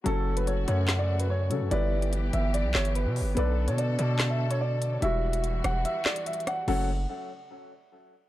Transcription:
<<
  \new Staff \with { instrumentName = "Grand piano" } { \time 4/4 \key fis \phrygian \tempo 4 = 145 a'8. b'16 cis''8 cis''8. d''8 b'16 cis''4 | d''4. e''8 d''8 cis''8 b'4 | b'8. cis''16 d''8 d''8. e''8 cis''16 d''4 | e''4. fis''8 e''8 d''8 e''8 fis''8 |
fis''8 r2. r8 | }
  \new Staff \with { instrumentName = "Felt piano" } { \time 4/4 \key fis \phrygian <fis cis' a'>2.~ <fis cis' a'>8 <fis cis' a'>8 | <g e' b'>1 | <b a' d''>1 | <g e' fis'>1 |
<fis cis' a'>8 r2. r8 | }
  \new Staff \with { instrumentName = "String section" } { \time 4/4 \key fis \phrygian << { <cis fis'>1 | <e g'>1 | <d a'>1 | <e fis'>1 |
<cis a fis'>8 r2. r8 | } \\ { a1 | b1~ | b1 | g1 |
r1 | } >> }
  \new Staff \with { instrumentName = "808-style bass" } { \clef bass \time 4/4 \key fis \phrygian fis,,4. fis,2 cis16 fis,16 | g,,4. g,,8. b,,16 g,,8. b,16. g,,16. | b,,8. b,8. b,2~ b,8 | e,,4. e,,8 r2 |
fis,,4 r2. | }
  \new DrumStaff \with { instrumentName = "Drums" } \drummode { \time 4/4 hh8. hh16 hh8 hh8 <hc hh sn>8. hh16 r8 hh8 | hh8. hh16 hh8 hh8 hh8 <hc sn>16 hh16 hh8 hho8 | hh8. hh16 hh8 hh8 <hc hh sn>8. hh16 r8 hh8 | hh8. hh16 hh8 <hh ss>8 hh8 <hc sn>16 hh16 \tuplet 3/2 { hh16 hh16 hh16 <hh ss>16 r16 r16 } |
cymc4 r4 r4 r4 | }
>>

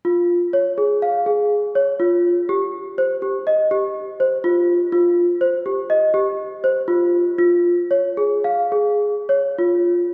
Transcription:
\new Staff \with { instrumentName = "Celesta" } { \time 5/4 \key f \minor \tempo 4 = 123 f'4 des''8 aes'8 f''8 aes'4 des''8 f'4 | g'4 c''8 g'8 ees''8 g'4 c''8 f'4 | f'4 c''8 g'8 ees''8 g'4 c''8 f'4 | f'4 des''8 aes'8 f''8 aes'4 des''8 f'4 | }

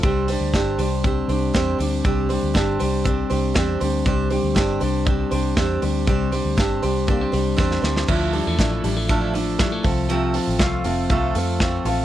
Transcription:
<<
  \new Staff \with { instrumentName = "Steel-string acoustic guitar" } { \time 4/4 \key c \mixolydian \tempo 4 = 119 <c' d' g' c''>8 <d' g' c''>8 <c' d' g' c''>8 <d' g' c''>8 <c' d' g' c''>8 <d' g' c''>8 <c' d' g' c''>8 <d' g' c''>8 | <c' d' g' c''>8 <d' g' c''>8 <c' d' g' c''>8 <d' g' c''>8 <c' d' g' c''>8 <d' g' c''>8 <c' d' g' c''>8 <d' g' c''>8 | <c' d' g' c''>8 <d' g' c''>8 <c' d' g' c''>8 <d' g' c''>8 <c' d' g' c''>8 <d' g' c''>8 <c' d' g' c''>8 <d' g' c''>8 | <c' d' g' c''>8 <d' g' c''>8 <c' d' g' c''>8 <d' g' c''>8 <c' d' g' c''>8 <d' g' c''>8 <c' d' g' c''>8 <d' g' c''>8 |
<d f a d' e' a'>8 <a d' e' a'>8 <a d' e' a'>8 <a d' e' a'>8 <d f a d' e' a'>8 <a d' e' a'>8 <a d' e' a'>8 <a c' f' a'>8 | <c f a c' f' a'>8 <a c' f' a'>8 <a c' f' a'>8 <a c' f' a'>8 <c f a c' f' a'>8 <a c' f' a'>8 <a c' f' a'>8 <a c' f' a'>8 | }
  \new Staff \with { instrumentName = "Clean electric guitar" } { \clef bass \time 4/4 \key c \mixolydian g8 g8 d'8 g8 c'8 g8 c'8 g8 | g8 g8 d'8 g8 c'8 g8 c'8 g8 | g8 g8 d'8 g8 c'8 g8 c'8 g8 | g8 g8 d'8 g8 bes16 c'16 g8 c'8 g8 |
f8 g16 a16 d'16 e'16 g16 a16 d'16 e'16 f8 g16 a16 f8 | f8 c'8 f'8 c'8 f'8 a8 c'8 f'8 | }
  \new Staff \with { instrumentName = "Fingered electric bass" } { \clef bass \time 4/4 \key c \mixolydian c,8. d,16 g,,8 c,4 c,8 e,8 d,8 | c,8. d,16 g,,8 c,4 c,8 e,8 d,8 | c,8. d,16 g,,8 c,4 c,8 e,8 d,8 | c,8. d,16 g,,8 c,4 c,8 e,8 d,8 |
d,8. e,16 a,,8 a,,2 c,8~ | c,8. a,,16 c,8 f,,8 c,8 f,4 a,,8 | }
  \new DrumStaff \with { instrumentName = "Drums" } \drummode { \time 4/4 <hh bd>8 hho8 <hh bd sn>8 hho8 <hh bd>8 hho8 <hh bd sn>8 hho8 | <hh bd>8 hho8 <hh bd sn>8 hho8 <hh bd>8 hho8 <hh bd sn>8 hho8 | <hh bd>8 hho8 <hh bd sn>8 hho8 <hh bd>8 hho8 <hh bd sn>8 hho8 | <hh bd>8 hho8 <hh bd sn>8 hho8 <hh bd>8 hho8 <bd sn>16 sn16 sn16 sn16 |
<cymc bd>8 hho8 <hh bd sn>8 hho8 <hh bd>8 hho8 <hh bd sn>8 <hho bd>8 | hh8 hho8 <hh bd sn>8 hho8 <hh bd>8 hho8 <hh bd sn>8 hho8 | }
>>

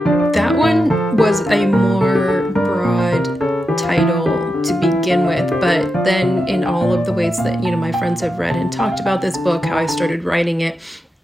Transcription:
<<
  \new Staff \with { instrumentName = "Grand piano" } { \time 12/8 \key bes \major \tempo 4. = 71 << { d''32 c''32 d''4~ d''16 c''8. bes'16 a'16 c''16 bes'4. d''4. | cis''2. f''16 e''16 d''16 c''16 bes'16 c''16 d''8. e''16 f''16 g''16 | d''32 c''32 d''8 e''16 f''8 a''8 g''8 f''8 a''8 g''16 f''16 g''8 a''8. bes''16 a''8 | } \\ { d'8. e'16 f'8 a'8 g'8 f'8 r8 a'16 g'16 a'8 bes'8. c''16 bes'8 | a'8 g'16 f'16 e'8 g'8. f'16 e'8 f'8. g'16 a'8 f'4. | r1. | } >> }
  \new Staff \with { instrumentName = "Grand piano" } { \clef bass \time 12/8 \key bes \major f8 f,8 a,8 f8 e8 d8 bes,8 c8 d8 g,8 bes,8 c8 | cis8 e8 f8 e8 d8 e8 d8 c8 d8 f8 c8 d8 | bes,8 a,8 bes,2 c4. d8 e8 d8 | }
>>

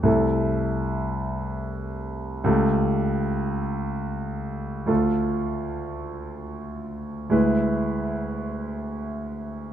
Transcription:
\new Staff \with { instrumentName = "Grand piano" } { \time 12/8 \key a \minor \tempo 4. = 49 <c, a e' a'>2. <cis, a g' a'>2. | <d, a f' a'>2. <d, gis e' b'>2. | }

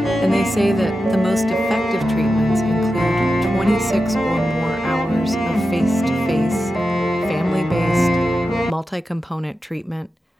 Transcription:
<<
  \new Staff \with { instrumentName = "Grand piano" } { \time 3/4 \key bes \lydian \tempo 4 = 63 a,,16 e,16 g'16 a'16 cis''16 a'16 cis''16 a'16 d,16 a,16 f'16 a'16 | bes,,16 f,16 f'16 a'16 d''16 a'16 d''16 a'16 f'16 f,16 f'16 f,16 | f,16 c16 f'16 a'16 ees''16 a'16 ees''16 a'16 bes,,16 f,16 a'16 bes'16 | }
  \new Staff \with { instrumentName = "Cello" } { \time 3/4 \key bes \lydian cis'16 bes16 a16 g16 a8 bes8 a4 | f8 g16 bes16 a16 c'16 bes8 c'16 a16 bes16 g16 | a16 bes16 a16 g16 f8 g16 ees16 f8. bes16 | }
>>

